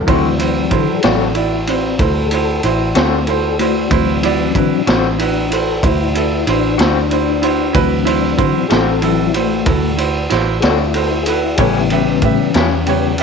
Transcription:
0.07 D2 D3 E3 F#3 A3 C4 E4 F#4 C5, kick, ride
0.39 C4 E4 F#4 C5, ride
0.70 D3 E4 F#4 A4 C5, kick, ride
1.01 A1 E3 F#3 C4 E4 F#4 G#4 D5, snare, ride
1.05 D3 A3 C4 A4
1.35 E4 F#4 D5, ride
1.67 C4 E4 F#4 C5, ride
1.99 D2 E4 F#4 A4 C5, kick, ride
2.26 G#4
2.31 E4 F#4 A4 C5, ride
2.63 A1 E4 F#4 C5, ride
2.95 D2 D3 A3 C4 E4 F#4 C5, snare, ride
3.27 E4 F#4 A4 C5, ride
3.59 A3 E4 F#4 C5, ride
3.89 D2 E3 F#3 C4 E4 F#4, kick, ride
3.93 C5
4.23 E4 F#4 D5, ride
4.50 C#4
4.55 D3 D4 E4 F#4 B4, kick, ride
4.87 A1 D3 A3 C4 E4 F#4 C5, snare, ride
5.19 D4 E4 F#4 B4, ride
5.51 E4 F#4 A4 C5, ride
5.83 D2 E4 F#4 C5, kick, ride
6.14 E4 F#4 A4, ride
6.47 A1 D4 E4 F#4 C5, ride
6.78 D2 D3 A3 C4 E4 F#4 C5, snare, ride
7.10 E4 F#4 C5, ride
7.42 E4 F#4 C5, ride
7.73 D2 E3 F#3 C4 E4 F#4 B4, kick, ride
8.05 E4 F#4 C5, ride
8.38 D3 E4 F#4 C5, kick, ride
8.68 A1 D3 A3 C4 E4 F#4 G#4 A4 C5, snare, ride
9.01 E3 F#3 C4 E4 F#4 A4, ride
9.34 A3 E4 F#4 C5, ride
9.66 D2 E4 F#4 A4, kick, ride
9.97 E4 F#4 C5, ride
10.30 A1 E4 F#4 C5, snare, ride
10.60 D2 D3 A3 C4 E4 F#4 G#4 D5, snare, ride
10.65 A4
10.80 E4
10.94 E4 F#4 A4 C5, ride
11.11 E4
11.23 E4 G#4, ride
11.27 F#4 A4 B4
11.44 E4
11.56 A1 A2 C#3 G3 G4 G#4 B4, kick, ride
11.60 B3 C#4 E4 A4 C#5
11.76 E4
11.90 E3 C#4 G4 B4 E5, ride
12.22 A2 G4 B4 E5, kick, ride
12.54 E2 A2 G3 C#4 E4 G4 B4 C#5, snare, ride
12.86 C#3 G3 B3 G4 B4 C#5, ride
13.18 G4 B4, ride

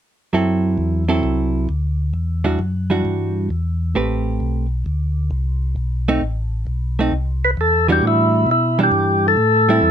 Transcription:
0.33 F#2 F#3 C4 E4 A4
0.78 E2
1.08 F#3 C4 E4 A4
1.23 C2
1.69 D2
2.14 E2
2.44 E3 G3 D4 F#4
2.59 F#2
2.90 E3 G3 D4 F#4
3.05 G2
3.50 E2
3.95 A1 A3 C4 G4 B4
4.40 B1
4.86 D2
5.31 C2
5.76 B1
6.08 A3 C4 D#4
6.21 A1
6.67 B1
6.99 A3 C4 D#4
7.12 C2
7.45 B4
7.57 E2 A4
7.88 E3 G3 D4 F#4 G4
8.02 A2
8.07 E4
8.46 B2
8.51 E4
8.79 E3 G3 D4
8.83 G4
8.92 G2
9.28 A4
9.37 A2
9.69 G3 C4 E4
9.82 E2

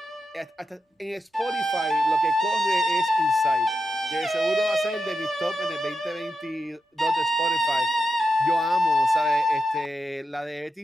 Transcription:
Already playing: D5
1.34 A5
1.41 G5
1.90 A5
2.39 A#5
3.08 A5
3.67 G5
4.28 D#5
4.93 D5
6.99 A#5
7.07 A5
7.14 A#5
8.20 A5
8.70 A5

